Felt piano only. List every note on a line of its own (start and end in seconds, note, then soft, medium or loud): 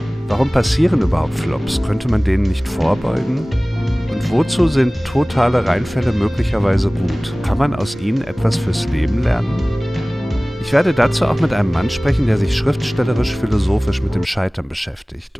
0.00 0.80 C3 medium
0.00 0.82 G3 medium
0.00 0.83 A3 medium
0.00 0.85 G4 medium
0.85 1.53 C3 medium
0.85 1.53 G3 medium
0.85 1.54 A3 medium
0.89 1.55 G4 loud
1.57 1.69 C3 medium
1.57 1.70 G3 medium
1.57 1.71 A3 medium
1.62 1.71 D4 medium
1.71 1.94 C3 loud
1.71 1.95 G3 medium
1.71 1.95 A3 medium
1.76 1.96 E4 loud
2.64 2.96 C3 medium
2.64 2.97 G3 medium
2.64 2.97 A3 medium
2.69 2.98 A4 loud
3.01 3.50 C3 medium
3.01 3.51 G3 medium
3.01 3.51 A3 medium
3.05 3.52 E4 loud
3.71 4.38 C3 medium
3.71 4.39 F3 medium
3.71 4.40 A#3 medium
3.76 4.41 F4 loud
4.43 4.55 C3 medium
4.43 4.56 F3 medium
4.43 4.57 A#3 medium
4.47 4.57 F4 medium
4.58 4.72 C3 medium
4.58 4.73 F3 medium
4.58 4.73 A#3 medium
4.62 4.74 D4 loud
5.26 6.51 C3 medium
5.26 6.53 F3 medium
5.32 6.54 A#3 medium
5.32 6.56 G4 medium
6.57 7.24 C3 medium
6.57 7.25 F3 medium
6.57 7.25 A#3 medium
6.61 7.26 G4 loud
7.29 7.41 C3 medium
7.29 7.41 F3 medium
7.29 7.42 A#3 medium
7.34 7.43 D4 medium
7.44 7.66 C3 loud
7.44 7.66 F3 medium
7.44 7.67 A#3 medium
7.48 7.68 F4 loud
8.37 8.68 C3 medium
8.37 8.68 F3 medium
8.37 8.69 A#3 medium
8.41 8.70 A#4 loud
8.71 9.21 C3 medium
8.71 9.22 F3 medium
8.71 9.22 A#3 medium
8.75 9.23 F4 loud
9.43 10.10 C3 medium
9.43 10.11 G3 medium
9.43 10.11 A3 medium
9.47 10.12 E4 medium
10.15 10.27 C3 medium
10.15 10.27 G3 medium
10.15 10.28 A3 medium
10.19 10.29 E4 loud
10.30 10.44 C3 medium
10.30 10.44 G3 medium
10.30 10.45 A3 medium
10.35 10.46 D4 loud
10.99 12.23 C3 medium
10.99 12.25 G3 medium
11.05 12.26 A3 medium
11.05 12.28 G4 medium
12.29 12.96 C3 medium
12.29 12.97 G3 medium
12.29 12.98 A3 medium
12.34 12.98 G4 loud
13.01 13.12 C3 medium
13.01 13.13 G3 medium
13.01 13.14 A3 medium
13.05 13.15 D4 medium
13.16 13.38 C3 loud
13.16 13.38 G3 medium
13.16 13.39 A3 medium
13.20 13.40 E4 loud
14.07 14.26 C3 medium
14.07 14.26 G3 medium
14.07 14.26 A3 medium
14.11 14.26 A4 loud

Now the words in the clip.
Warum passieren überhaupt Flops? Könnte man denen nicht vorbeugen? Und wozu sind totale Reinfälle möglicherweise gut? Kann man aus ihnen etwas fürs Leben lernen? Ich werde dazu auch mit einem Mann sprechen, der sich schriftstellerisch-philosophisch mit dem Scheitern beschäftigt